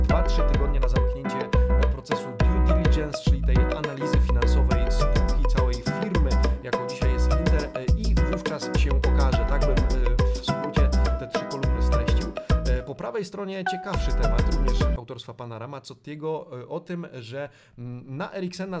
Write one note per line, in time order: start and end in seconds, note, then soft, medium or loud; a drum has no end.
0.09 0.92 E1 loud
0.09 0.50 G3 medium
0.09 0.50 B3 medium
0.09 0.50 E4 medium
0.09 0.50 B4 loud
0.09 0.37 E5 loud
0.09 kick loud
0.26 0.33 G4 medium
0.38 0.48 A4 medium
0.38 0.93 D5 loud
0.54 0.67 G3 medium
0.54 0.67 B3 medium
0.54 0.67 E4 medium
0.54 0.67 B4 medium
0.54 kick medium
0.54 cross-stick loud
0.83 0.91 B4 medium
0.96 1.05 G4 medium
0.96 1.50 B4 medium
0.96 kick medium
0.96 cross-stick medium
1.24 1.40 G3 medium
1.24 1.40 B3 medium
1.24 1.40 E4 medium
1.24 1.40 B4 medium
1.41 1.48 A4 medium
1.53 1.90 B1 medium
1.53 1.63 B4 medium
1.53 2.08 B4 loud
1.53 kick medium
1.53 cross-stick medium
1.69 1.82 G3 medium
1.69 1.82 B3 medium
1.69 1.82 E4 medium
1.69 1.82 B4 medium
1.83 1.92 D5 medium
1.83 cross-stick medium
2.11 2.27 G3 medium
2.11 2.27 B3 medium
2.11 2.27 E4 medium
2.11 2.27 B4 medium
2.11 2.66 B4 medium
2.11 2.21 E5 medium
2.11 cross-stick loud
2.40 2.76 B1 loud
2.40 2.81 F#3 medium
2.40 2.81 B3 medium
2.40 2.81 D#4 medium
2.40 2.81 B4 medium
2.40 2.50 D#5 loud
2.40 kick loud
2.40 cross-stick medium
2.69 2.78 D5 medium
2.69 3.23 D#5 medium
2.85 2.95 B1 medium
2.85 2.97 F#3 medium
2.85 2.98 B3 medium
2.85 2.98 D#4 medium
2.85 2.98 B4 medium
2.85 kick medium
2.85 cross-stick loud
3.14 3.22 D#5 medium
3.27 3.63 A1 medium
3.27 3.36 B4 medium
3.27 kick medium
3.55 3.71 F#3 medium
3.55 3.71 B3 medium
3.55 3.71 D#4 medium
3.55 3.71 B4 medium
3.55 kick medium
3.72 3.85 D5 medium
3.84 3.94 D#5 medium
3.84 cross-stick medium
4.00 4.13 F#3 medium
4.00 4.13 B3 medium
4.00 4.13 D#4 medium
4.00 4.13 B4 medium
4.13 4.37 B1 loud
4.13 kick medium
4.13 cross-stick medium
4.29 4.37 B4 medium
4.42 4.65 B1 medium
4.42 4.57 F#3 medium
4.42 4.58 B3 medium
4.42 4.58 D#4 medium
4.42 4.51 B4 medium
4.42 4.58 B4 medium
4.42 cross-stick loud
4.71 5.54 E1 loud
4.71 5.12 G3 medium
4.71 5.12 B3 medium
4.71 5.12 E4 medium
4.71 5.12 B4 loud
4.71 5.01 E5 loud
4.71 kick loud
4.71 low conga medium
4.71 shaker medium
4.87 4.94 G4 medium
5.00 5.09 A4 medium
5.00 5.54 D5 loud
5.00 low conga medium
5.00 shaker medium
5.15 5.28 G3 medium
5.15 5.28 B3 medium
5.15 5.28 E4 medium
5.15 5.28 B4 medium
5.15 kick medium
5.15 cross-stick loud
5.15 low bongo medium
5.15 shaker medium
5.29 high bongo medium
5.29 shaker medium
5.45 5.52 B4 medium
5.57 5.67 G4 medium
5.57 6.12 B4 medium
5.57 kick medium
5.57 cross-stick medium
5.57 shaker soft
5.73 high bongo soft
5.73 shaker medium
5.86 6.02 G3 medium
5.86 6.02 B3 medium
5.86 6.02 E4 medium
5.86 6.02 B4 medium
5.86 low conga medium
5.86 shaker medium
6.02 6.10 A4 medium
6.15 6.51 B1 medium
6.15 6.25 B4 medium
6.15 6.73 B4 loud
6.15 kick medium
6.15 cross-stick medium
6.15 low bongo medium
6.15 shaker soft
6.31 6.44 G3 medium
6.31 6.44 B3 medium
6.31 6.44 E4 medium
6.31 6.44 B4 medium
6.31 shaker medium
6.43 6.54 D5 medium
6.43 cross-stick medium
6.43 high bongo medium
6.43 low bongo medium
6.43 shaker medium
6.73 6.88 G3 medium
6.73 6.88 B3 medium
6.73 6.88 E4 medium
6.73 6.88 B4 medium
6.73 7.33 B4 medium
6.73 6.82 E5 medium
6.73 cross-stick loud
6.73 shaker soft
6.89 shaker medium
7.01 7.38 B1 loud
7.01 7.42 F#3 medium
7.01 7.43 B3 medium
7.01 7.43 D#4 medium
7.01 7.43 B4 loud
7.01 7.11 D#5 loud
7.01 kick loud
7.01 low conga medium
7.01 shaker medium
7.31 7.40 D5 medium
7.31 7.85 D#5 medium
7.31 low conga medium
7.31 shaker medium
7.46 7.57 B1 loud
7.46 7.59 F#3 medium
7.46 7.59 B3 medium
7.46 7.59 D#4 medium
7.46 7.59 B4 medium
7.46 kick medium
7.46 cross-stick loud
7.46 low bongo medium
7.46 shaker medium
7.59 high bongo medium
7.59 shaker medium
7.76 7.83 D#5 medium
7.88 8.24 A1 medium
7.88 7.98 B4 medium
7.88 kick medium
7.88 shaker medium
8.04 high bongo soft
8.04 shaker medium
8.17 8.32 F#3 medium
8.17 8.32 B3 medium
8.17 8.33 D#4 medium
8.17 8.33 B4 medium
8.17 kick medium
8.17 low conga medium
8.17 shaker medium
8.33 8.46 D5 medium
8.46 8.55 D#5 medium
8.46 cross-stick medium
8.46 low bongo medium
8.46 shaker soft
8.61 8.74 F#3 medium
8.61 8.74 B3 medium
8.61 8.74 D#4 medium
8.61 8.75 B4 medium
8.61 shaker medium
8.74 8.98 B1 loud
8.74 kick loud
8.74 cross-stick medium
8.74 high bongo medium
8.74 low bongo medium
8.74 shaker medium
8.91 8.98 B4 medium
9.03 9.27 B1 medium
9.03 9.19 F#3 medium
9.03 9.19 B3 medium
9.03 9.19 D#4 medium
9.03 9.13 B4 medium
9.03 9.19 B4 medium
9.03 cross-stick loud
9.03 shaker soft
9.20 shaker medium
9.32 10.15 E1 loud
9.32 9.73 G3 medium
9.32 9.73 B3 medium
9.32 9.73 E4 medium
9.32 9.74 B4 loud
9.32 9.63 E5 loud
9.32 kick loud
9.32 low conga medium
9.32 shaker medium
9.49 9.56 G4 medium
9.61 9.71 A4 medium
9.61 10.21 D5 loud
9.61 low conga medium
9.61 shaker medium
9.77 9.90 G3 medium
9.77 9.90 B3 medium
9.77 9.90 E4 medium
9.77 9.90 B4 medium
9.77 kick loud
9.77 cross-stick loud
9.77 low bongo medium
9.77 shaker medium
9.90 high bongo medium
9.90 shaker medium
10.06 10.14 B4 medium
10.19 10.28 G4 medium
10.19 10.49 B4 medium
10.19 kick medium
10.19 cross-stick medium
10.19 shaker soft
10.35 high bongo medium
10.35 shaker medium
10.47 10.63 G3 medium
10.47 10.63 B3 medium
10.47 10.63 E4 medium
10.47 10.63 B4 medium
10.47 10.75 E5 loud
10.47 low conga medium
10.47 shaker medium
10.64 10.71 A4 medium
10.76 11.13 B1 medium
10.76 10.86 B4 medium
10.76 11.07 D5 medium
10.76 kick medium
10.76 cross-stick medium
10.76 low bongo medium
10.76 shaker medium
10.92 11.05 G3 medium
10.92 11.05 B3 medium
10.92 11.05 E4 medium
10.92 11.05 B4 medium
10.92 shaker medium
11.05 11.15 D5 medium
11.05 11.36 E5 loud
11.05 cross-stick medium
11.05 high bongo medium
11.05 low bongo medium
11.05 shaker medium
11.34 11.50 G3 medium
11.34 11.50 B3 medium
11.34 11.50 E4 medium
11.34 11.50 B4 medium
11.34 11.94 D#5 loud
11.34 11.44 E5 medium
11.34 cross-stick loud
11.34 shaker soft
11.51 shaker medium
11.63 11.99 B1 loud
11.63 12.04 F#3 medium
11.63 12.04 B3 medium
11.63 12.04 D#4 medium
11.63 12.04 B4 medium
11.63 11.73 D#5 loud
11.63 kick loud
11.63 cross-stick medium
11.63 low conga medium
11.63 shaker medium
11.92 12.01 D5 medium
11.92 12.46 D5 loud
11.92 low conga medium
11.92 shaker medium
12.08 12.18 B1 loud
12.08 12.20 F#3 medium
12.08 12.21 B3 medium
12.08 12.21 D#4 medium
12.08 12.21 B4 medium
12.08 kick loud
12.08 cross-stick loud
12.08 low bongo medium
12.08 shaker medium
12.21 high bongo medium
12.21 shaker medium
12.37 12.45 D#5 medium
12.50 12.73 A1 medium
12.50 12.59 B4 medium
12.50 13.62 D#5 medium
12.50 kick medium
12.50 cross-stick medium
12.50 high bongo medium
12.50 shaker medium
12.66 high bongo soft
12.66 shaker medium
13.66 13.95 F#5 loud
13.94 14.77 E1 loud
13.94 14.96 E3 medium
13.94 14.35 G3 medium
13.94 14.96 G3 medium
13.94 14.35 B3 medium
13.94 14.96 B3 medium
13.94 14.35 E4 medium
13.94 14.96 G4 medium
13.94 14.03 B4 loud
13.94 14.35 B4 medium
13.94 14.23 E5 loud
13.94 kick loud
13.94 cross-stick medium
13.94 low conga medium
13.94 shaker medium
14.10 shaker medium
14.23 14.32 A4 medium
14.23 14.77 E5 loud
14.23 low bongo medium
14.23 low conga medium
14.23 shaker medium
14.39 14.51 G3 medium
14.39 14.51 B3 medium
14.39 14.51 E4 medium
14.39 14.52 B4 medium
14.39 kick loud
14.39 cross-stick loud
14.39 low bongo medium
14.39 shaker medium
14.52 high bongo medium
14.52 shaker medium
14.68 14.75 B4 medium
14.68 shaker medium
14.80 14.96 D5 medium
14.80 kick medium
14.80 cross-stick medium
14.80 high bongo medium
14.80 shaker soft